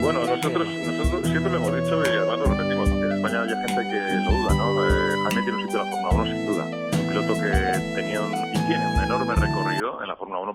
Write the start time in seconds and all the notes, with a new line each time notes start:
Already playing: E5
0.01 E3 B3 E4 G#4, shaker
0.24 F#5, shaker
0.41 E3 B3 E4 G#4, finger snap, shaker
0.47 E5
0.81 E3 B3 E4 G#4, shaker
1.04 kick, shaker
1.22 E2 B2 E3 B3 E4 G#4, shaker
1.27 E5
1.64 C#5, shaker
1.85 shaker
2.04 E3 B3 E4 G#4, finger snap, shaker
2.44 G2 D3 G3 B3 D4 G4, kick, shaker
2.50 D5
2.85 kick, shaker
3.11 E5
3.26 G3 B3 D4 G4, shaker
3.49 F#5, shaker
3.67 G3 B3 D4 G4, finger snap, shaker
3.90 G5
4.08 G3 B3 D4 G4, shaker
4.29 A5, kick
4.48 G2 D3 G3 B3 D4 G4 B5, kick, shaker
4.90 kick, shaker
5.10 shaker
5.29 G3 B3 D4 G4, finger snap, shaker
5.70 G5, shaker
5.92 F#5, shaker
6.10 A2 E3 A3 B3 A4 E5, kick, shaker
6.51 A3 B3 A4, shaker
6.72 D5
6.92 A2 E3 A3 B3 A4 E5, snare, shaker
7.33 A3 B3 A4, shaker
7.53 F#5, kick, shaker
7.73 E3 A3 B3 A4 E5, shaker
8.14 A3 B3 A4, shaker
8.33 F#5, shaker
8.54 A2 E3 A3 B3 A4 G#5, snare, shaker
8.95 kick, shaker
9.35 D3 F#3 A3 D4 E4 A5, kick, shaker
9.76 E4